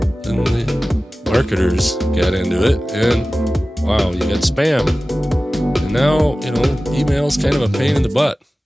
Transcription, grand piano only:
0.38 0.45 D4 medium
0.38 0.45 F#4 medium
0.38 0.45 A4 medium
0.38 0.45 B4 medium
0.68 0.86 D4 medium
0.68 0.86 F#4 medium
0.68 0.86 A4 medium
0.68 0.86 B4 medium
1.26 1.34 E4 loud
1.26 1.34 F#4 medium
1.26 1.34 A4 medium
1.26 1.34 C5 loud
1.56 1.69 E4 medium
1.56 1.69 F#4 medium
1.56 1.69 A4 medium
1.56 1.69 C5 medium
1.78 2.55 E4 medium
1.78 2.55 F#4 medium
1.78 2.55 A4 medium
1.78 2.55 C5 loud
2.58 2.99 E4 medium
2.58 2.99 F#4 medium
2.58 2.99 A4 medium
2.58 2.99 C5 medium
3.02 3.17 E4 medium
3.02 3.17 F#4 medium
3.02 3.17 A4 medium
3.02 3.17 C5 medium
3.33 3.50 E4 medium
3.33 3.50 F#4 medium
3.33 3.50 A4 medium
3.33 3.50 C5 medium
4.21 4.34 E4 medium
4.21 4.34 F#4 medium
4.21 4.34 A4 medium
4.21 4.34 C5 medium
4.79 4.86 D4 loud
4.79 4.86 F#4 medium
4.79 4.86 A4 medium
4.79 4.86 B4 loud
5.09 5.22 D4 medium
5.09 5.22 F#4 medium
5.09 5.22 A4 medium
5.09 5.22 B4 medium
5.31 6.08 D4 medium
5.31 6.08 F#4 medium
5.31 6.08 A4 medium
5.31 6.08 B4 loud
6.11 6.52 D4 medium
6.11 6.52 F#4 medium
6.11 6.52 A4 medium
6.11 6.52 B4 medium
6.55 6.70 D4 medium
6.55 6.70 F#4 medium
6.55 6.70 A4 medium
6.55 6.70 B4 medium
6.86 7.03 D4 medium
6.86 7.03 F#4 medium
6.86 7.03 A4 medium
6.86 7.03 B4 medium
7.44 7.51 D4 medium
7.44 7.51 F#4 medium
7.44 7.51 A4 medium
7.44 7.51 B4 medium
7.74 7.92 D4 medium
7.74 7.92 F#4 medium
7.74 7.92 A4 medium
7.74 7.91 B4 medium

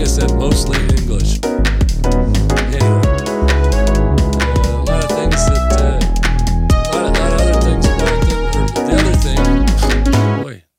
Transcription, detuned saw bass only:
0.06 0.38 A#1 loud
0.44 0.72 D#1 medium
0.74 0.94 D#1 medium
0.97 1.17 D#1 medium
1.20 1.32 G#1 loud
1.58 1.86 G#1 medium
1.89 2.22 D#1 loud
2.27 2.55 G#1 medium
2.58 2.77 G#1 medium
2.80 3.00 G#2 medium
3.03 3.15 C#2 loud
3.41 3.69 C#2 loud
3.72 4.05 G#1 loud
4.10 4.38 C#2 medium
4.41 4.60 C#2 medium
4.64 4.83 C#2 medium
4.87 4.98 E1 loud
5.24 5.53 E1 medium
5.55 5.88 B1 loud
5.93 6.21 E1 medium
6.24 6.43 E1 medium
6.47 6.66 E1 medium
6.70 6.82 D#1 loud
7.08 7.36 D#1 medium
7.38 7.71 A#1 loud
7.76 8.04 D#1 medium
8.07 8.27 D#1 medium
8.30 8.50 D#1 medium
8.53 8.65 G#1 loud
8.91 9.19 G#1 medium
9.22 9.54 D#1 loud
9.60 9.88 G#1 medium
9.90 10.10 G#1 medium
10.13 10.33 G#2 medium

